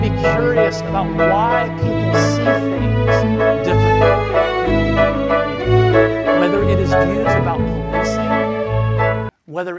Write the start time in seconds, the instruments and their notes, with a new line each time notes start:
Already playing: double bass section G#1, harp G#2 E4 G#4, cello section G#3, violin section G#4
0.07 harp B4
0.23 cello section D3, bassoon E3, violin section D4 E5, harp A4, viola section B4, french horn section B4 E5, clarinet B4, oboe E5, flute E5
0.40 harp B4
0.56 bassoon E3, cello section E3, violin section E4 E5, harp E4, french horn section B4 E5, viola section B4, clarinet B4, flute E5, oboe E5
0.73 harp B4
0.88 double bass section G#1, harp G#2
1.03 harp E4
1.18 bassoon E3, harp D4, viola section B4, clarinet B4, french horn section B4 E5, violin section E5, flute E5, oboe E5
1.34 harp B4
1.50 bassoon E3, clarinet B4, viola section B4, french horn section B4 E5, violin section E5, flute E5, oboe E5
1.67 harp B4
1.82 double bass section A1, timpani A2, harp A2, cello section E4, violin section E5
1.98 harp A4
2.13 bassoon E3, cello section D4, harp G#4, viola section A4 C#5, clarinet A4, oboe C#5, french horn section C#5 E5, violin section D5 E5, flute E5
2.30 harp A4
2.45 bassoon E3, cello section C#4, harp E4, clarinet A4, viola section A4 C#5, french horn section C#5 E5, oboe C#5, violin section C#5 E5, flute E5
2.61 harp A4
2.76 double bass section A1, harp A2, cello section B3, violin section B4
2.91 harp E4
3.07 bassoon E3, harp D4, clarinet A4, viola section A4 C#5, oboe C#5, french horn section C#5 E5, violin section E5, flute E5
3.23 cello section A3, violin section A4, harp A4
3.38 bassoon E3, cello section C#4, harp E4, clarinet A4, viola section A4 C#5, violin section C#5 E5, french horn section C#5 E5, oboe C#5, flute E5
3.55 harp A4
3.69 double bass section G#1, harp G#2, cello section A4, violin section A5
3.85 harp B4
4.00 bassoon E3, cello section G#4, clarinet B4, french horn section B4 D5, viola section B4 D5, oboe D5, violin section E5 G#5, flute E5
4.18 harp B4
4.34 bassoon E3, harp E4, cello section F#4, clarinet B4, viola section B4 D5, french horn section B4 D5, oboe D5, flute E5, violin section E5 F#5
4.50 harp B4
4.65 double bass section G#1, harp G#2, cello section E4, violin section E5
4.81 harp E4
4.96 bassoon E3, harp D4, clarinet B4, viola section B4 D5, french horn section B4 D5, oboe D5, violin section E5, flute E5
5.13 cello section C#4, harp B4, violin section C#5
5.29 bassoon E3, cello section D4, harp E4, clarinet B4, viola section B4 D5, french horn section B4 D5, oboe D5, violin section D5 E5, flute E5
5.45 harp B4
5.60 double bass section A1, harp A2, cello section F#4, violin section F#5
5.77 harp A4
5.93 bassoon E3, cello section E4, harp G#4, clarinet A4, viola section A4 C#5, french horn section A4 C#5, violin section C#5 E5, oboe C#5, flute E5
6.10 harp A4
6.26 bassoon E3, cello section D4, clarinet A4, french horn section A4 C#5, viola section A4 C#5, oboe C#5, violin section C#5 D5 E5, flute E5
6.43 harp A4
6.57 double bass section F#1, harp F#2, cello section C#4, violin section C#5
6.74 harp A4
6.90 bassoon A3, viola section A4 C#5, clarinet A4, french horn section A4 C#5, violin section C#5 F#5, oboe C#5, flute F#5
7.08 harp A4
7.24 double bass section E1, harp E2, bassoon E3, cello section B3, french horn section G#4 D5, violin section B4 E5 G#5, viola section B4 D5, clarinet D5, oboe E5, flute G#5
7.42 harp G#4 B4
7.58 double bass section A1, harp A2, timpani A2, cello section A3, violin section A4
7.75 harp C#5
7.92 bassoon E3, french horn section A4 C#5, harp B4, clarinet C#5, viola section E5, violin section E5 A5, oboe E5, flute A5
8.12 harp C#5
8.30 bassoon E3, harp A4, french horn section A4 C#5, clarinet C#5, viola section D5, violin section E5 A5, oboe E5, flute A5
8.47 harp C#5
8.64 double bass section A1, harp A2, viola section C#5
8.80 harp A4
8.98 bassoon E3, harp G#4, french horn section A4 C#5, viola section B4, clarinet C#5, violin section E5 A5, oboe E5, flute A5
9.17 harp C#5